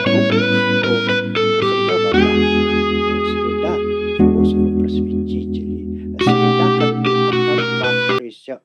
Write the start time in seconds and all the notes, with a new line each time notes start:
0.05 A2 G3 B3 C#4 E4 C#5
0.32 B4
0.84 A#4
1.09 B4
1.36 A4
1.62 G4
1.89 A4
2.12 E2 G#3 B3 D4 F#4 G#4
4.19 E2 G#3 B3 D4 F#4
6.21 F#4
6.26 B2 A3 C#4 D#4 G4 F#5
6.80 A4
7.06 G4
7.33 F#4
7.58 A#4
7.84 B4
8.09 G4